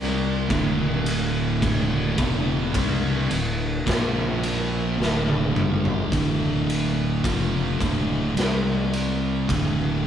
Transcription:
0.00 0.46 C2 medium
0.00 0.49 C3 medium
0.00 0.49 G3 loud
0.00 0.49 C4 medium
0.00 0.49 C4 loud
0.00 0.49 G4 medium
0.00 0.49 D5 medium
0.49 2.15 D1 loud
0.49 2.17 D2 medium
0.49 2.17 A2 loud
0.49 2.17 D3 loud
0.49 3.85 D4 medium
0.49 3.84 A4 medium
0.49 3.85 E5 medium
0.49 kick loud
0.49 ride loud
1.06 ride medium
1.62 kick loud
1.62 ride loud
2.17 2.71 E1 loud
2.17 2.73 E2 loud
2.17 2.73 B2 medium
2.17 2.73 E3 loud
2.17 kick loud
2.17 ride medium
2.74 3.26 C2 medium
2.74 3.29 C3 medium
2.74 3.29 G3 medium
2.74 3.30 C4 loud
2.74 kick loud
2.74 ride loud
3.29 3.82 D1 medium
3.29 3.76 D2 medium
3.29 3.76 A2 medium
3.29 ride medium
3.86 4.95 A#1 loud
3.86 4.97 A#2 loud
3.86 4.97 F3 loud
3.86 4.98 A#3 loud
3.86 4.99 A#3 medium
3.86 4.98 F4 medium
3.86 4.99 C5 medium
3.86 kick loud
3.86 snare loud
3.86 ride medium
4.43 ride medium
4.97 5.51 D1 loud
4.97 5.54 D2 loud
4.97 5.54 A2 loud
4.97 5.54 D3 loud
4.97 6.11 D4 medium
4.97 6.11 A4 medium
4.97 6.11 E5 medium
5.02 snare medium
5.28 high tom medium
5.54 6.07 G1 loud
5.54 6.10 G2 medium
5.54 6.10 D3 medium
5.54 6.10 G3 loud
5.54 mid tom medium
5.85 floor tom medium
6.11 7.20 D1 medium
6.11 7.22 D2 medium
6.11 7.23 A2 medium
6.11 7.23 D3 loud
6.11 8.35 D4 medium
6.11 8.35 A4 medium
6.11 8.35 E5 medium
6.11 kick loud
6.11 ride medium
6.70 ride medium
7.24 7.77 F1 medium
7.24 7.78 F2 medium
7.24 7.79 C3 medium
7.24 7.79 F3 loud
7.24 kick loud
7.24 ride loud
7.79 8.32 D1 medium
7.79 8.34 D2 medium
7.79 8.35 A2 loud
7.79 8.35 D3 loud
7.79 kick loud
7.79 ride medium
8.35 9.44 C2 loud
8.35 9.47 C3 loud
8.35 9.47 G3 loud
8.35 9.47 C4 medium
8.35 9.47 C4 loud
8.35 9.47 G4 medium
8.35 9.47 D5 medium
8.35 snare loud
8.35 ride medium
8.93 ride medium
9.49 10.06 D1 loud
9.49 10.06 D2 medium
9.49 10.06 A2 loud
9.49 10.06 D3 loud
9.49 10.06 D4 medium
9.49 10.06 A4 medium
9.49 10.06 E5 medium
9.49 kick medium
9.49 ride medium

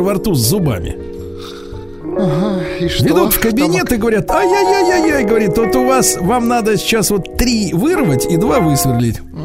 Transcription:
0.00 2.01 F#3 medium
0.00 2.03 C#4 medium
0.00 2.05 F4 medium
0.00 2.07 G#4 medium
0.00 2.09 A#4 loud
2.01 4.93 D#3 medium
2.01 4.95 D#4 medium
2.09 4.24 F4 medium
2.13 4.26 F#4 medium
2.13 4.28 C#5 medium
4.29 4.50 C#5 medium
4.29 4.49 F#5 medium
4.29 4.50 A#5 medium
4.52 4.65 G#5 medium
4.52 4.98 A#5 medium
4.66 4.87 A#4 medium
4.66 4.86 F#5 medium
4.88 5.01 F#4 medium
4.88 5.22 D#5 medium
4.95 7.87 G#3 medium
4.95 7.88 D#4 medium
5.02 7.90 F#4 medium
5.02 5.58 G#4 medium
5.02 7.92 A#4 medium
5.10 7.94 B4 medium
5.63 7.91 F#4 medium
7.87 9.00 C#3 medium
7.87 9.00 C#4 medium
7.95 9.00 D#4 medium
7.95 9.00 F4 medium
7.95 8.51 G#4 medium
8.03 9.00 B4 medium
8.55 9.00 F4 medium

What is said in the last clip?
во рту с зубами? И что? Ведут в Что кабинет и говорят, ай-яй-яй-яй, говорит, вот у вас, вам надо сейчас вот три вырвать и два высверлить.